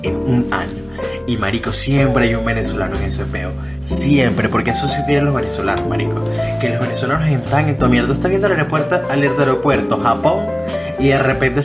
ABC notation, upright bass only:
X:1
M:4/4
L:1/8
Q:"Swing" 1/4=62
K:Ddor
V:1 name="Upright bass" clef=bass
E,,,3 G,,, A,,,2 ^C,,2 | D,,4 A,,,2- (3A,,, C,, A,,, | B,,,4 E,,2- (3E,, D,, _B,,, |]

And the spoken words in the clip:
en un año. Y marico, siempre hay un venezolano en ese peo. Siempre, porque eso sí tienen los venezolanos, marico. Que los venezolanos están en tu mierda. Estás viendo el aeropuerto, alerta aeropuerto, Japón, y de repente